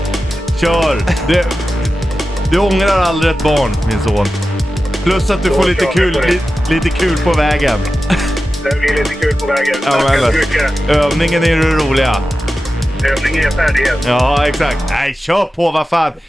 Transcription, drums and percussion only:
0.05 closed hi-hat
0.14 snare, closed hi-hat
0.22 kick
0.31 open hi-hat
0.48 kick, closed hi-hat
0.65 closed hi-hat
0.74 cross-stick, closed hi-hat
0.82 snare, closed hi-hat
0.91 closed hi-hat
1.00 kick, closed hi-hat
1.08 kick, closed hi-hat
1.17 closed hi-hat
1.34 kick, closed hi-hat
1.42 closed hi-hat
1.51 snare, closed hi-hat
1.60 snare
1.68 cross-stick, open hi-hat
1.85 kick, closed hi-hat
2.02 kick, closed hi-hat
2.11 cross-stick, closed hi-hat
2.20 snare, closed hi-hat
2.37 cross-stick, closed hi-hat
2.45 kick, closed hi-hat
2.54 closed hi-hat
2.71 closed hi-hat
2.80 closed hi-hat
2.88 snare, closed hi-hat
2.97 kick
3.05 open hi-hat
3.22 kick, closed hi-hat
3.40 closed hi-hat
3.48 cross-stick, closed hi-hat
3.57 snare, closed hi-hat
3.65 closed hi-hat
3.74 kick, closed hi-hat
3.82 kick, closed hi-hat
3.91 closed hi-hat
4.08 kick, closed hi-hat
4.17 closed hi-hat
4.25 snare, closed hi-hat
4.34 snare
4.42 cross-stick, open hi-hat
4.60 kick, closed hi-hat
4.77 kick, closed hi-hat
4.85 cross-stick, closed hi-hat
4.94 snare, closed hi-hat
5.11 cross-stick, closed hi-hat
5.20 kick, closed hi-hat
5.28 closed hi-hat
5.45 closed hi-hat
5.54 closed hi-hat
5.62 snare, closed hi-hat
5.71 kick
5.80 open hi-hat
5.97 kick, closed hi-hat
6.14 closed hi-hat
6.22 cross-stick, closed hi-hat
6.31 snare, closed hi-hat
6.40 closed hi-hat
6.48 kick, closed hi-hat
6.57 kick, closed hi-hat
6.65 closed hi-hat
6.82 kick, closed hi-hat
6.91 closed hi-hat
7.00 snare, closed hi-hat
7.08 snare
7.17 cross-stick, open hi-hat
7.34 kick, closed hi-hat
7.51 kick, closed hi-hat
7.60 cross-stick, closed hi-hat
7.68 snare, closed hi-hat
7.85 cross-stick, closed hi-hat
7.94 kick, closed hi-hat
8.02 closed hi-hat
8.20 closed hi-hat
8.28 closed hi-hat
8.37 snare, closed hi-hat
8.45 kick
8.54 open hi-hat
8.71 kick, closed hi-hat
8.88 closed hi-hat
8.97 cross-stick, closed hi-hat
9.05 snare, closed hi-hat
9.14 closed hi-hat
9.22 kick, closed hi-hat
9.31 kick, closed hi-hat
9.40 closed hi-hat
9.48 cross-stick
9.57 closed hi-hat
9.65 closed hi-hat
9.74 snare, closed hi-hat
9.82 snare
9.91 open hi-hat
9.99 snare
10.08 kick, closed hi-hat, crash
10.25 kick, closed hi-hat
10.34 cross-stick, closed hi-hat
10.42 snare, closed hi-hat
10.51 snare
10.60 cross-stick, closed hi-hat
10.68 closed hi-hat
10.77 closed hi-hat
10.94 kick, closed hi-hat
11.02 closed hi-hat
11.11 snare, closed hi-hat
11.28 open hi-hat
11.45 kick, closed hi-hat
11.62 kick, closed hi-hat
11.71 cross-stick, closed hi-hat
11.79 snare, closed hi-hat
11.97 closed hi-hat
12.05 closed hi-hat
12.14 closed hi-hat
12.31 kick, closed hi-hat
12.40 closed hi-hat
12.48 snare, closed hi-hat
12.57 kick, snare
12.65 cross-stick, open hi-hat
12.82 kick, closed hi-hat
13.00 kick, closed hi-hat
13.08 cross-stick, closed hi-hat
13.17 snare, closed hi-hat
13.25 snare
13.34 cross-stick, closed hi-hat
13.42 closed hi-hat
13.51 closed hi-hat
13.68 kick, closed hi-hat
13.77 closed hi-hat
13.85 snare, closed hi-hat
14.02 open hi-hat
14.20 kick, closed hi-hat
14.37 kick, closed hi-hat
14.45 cross-stick, closed hi-hat
14.54 snare, closed hi-hat
14.71 closed hi-hat
14.80 closed hi-hat
14.88 closed hi-hat

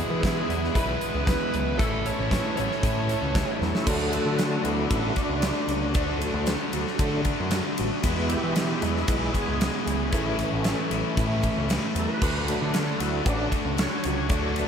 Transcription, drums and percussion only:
0.23 kick, snare, closed hi-hat
0.50 closed hi-hat
0.64 snare
0.75 kick, closed hi-hat
1.01 closed hi-hat
1.27 kick, snare, closed hi-hat
1.54 closed hi-hat
1.79 kick, closed hi-hat
2.06 closed hi-hat
2.31 kick, snare, closed hi-hat
2.57 closed hi-hat
2.71 snare
2.83 kick, closed hi-hat
3.09 closed hi-hat
3.35 kick, snare, closed hi-hat
3.62 snare
3.75 snare
3.87 kick, crash, shaker
4.12 ride, shaker
4.38 snare, ride, shaker
4.65 ride, shaker
4.91 kick, ride, shaker
5.16 kick, ride, shaker
5.42 snare, ride, shaker
5.69 ride, shaker
5.94 kick, ride, shaker
6.22 ride, shaker
6.47 snare, ride, shaker
6.73 ride, shaker
6.87 snare
6.99 kick, ride, shaker
7.25 kick, ride, shaker
7.51 snare, ride, shaker
7.78 ride, shaker
8.04 kick, ride, shaker
8.30 ride, shaker
8.56 snare, ride, shaker
8.82 ride, shaker
8.96 snare
9.08 kick, ride, shaker
9.34 kick, ride, shaker
9.61 snare, ride, shaker
9.87 ride, shaker
10.12 kick, ride, shaker
10.39 ride, shaker
10.64 snare, ride, shaker
10.91 ride, shaker
11.17 kick, ride, shaker
11.43 kick, ride, shaker
11.69 snare, ride, shaker
11.95 ride, shaker
12.22 kick, crash, shaker
12.48 ride, shaker
12.74 snare, ride, shaker
13.00 ride, shaker
13.26 kick, ride, shaker
13.52 kick, ride, shaker
13.78 snare, ride, shaker
14.04 ride, shaker
14.29 kick, ride, shaker
14.56 ride, shaker

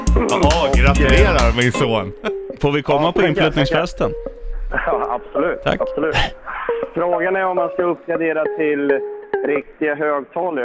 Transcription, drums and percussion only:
0.07 closed hi-hat
0.29 open hi-hat
0.43 kick, closed hi-hat, high conga
0.51 clap, closed hi-hat
0.73 cross-stick, open hi-hat
0.87 kick, high conga
0.95 closed hi-hat
1.09 cross-stick, closed hi-hat
1.17 kick, open hi-hat
1.39 clap, closed hi-hat
1.61 open hi-hat
2.50 cross-stick
3.30 cross-stick
4.26 cross-stick
6.03 cross-stick
6.83 cross-stick
7.79 cross-stick
8.15 cross-stick
9.56 cross-stick

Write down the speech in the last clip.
Ja, Och, gratulerar min son. Får vi komma Ja, på inflyttningsfesten? eh, Ja, absolut. Tack. absolut. Frågan är om man ska uppgradera till riktiga högtalare.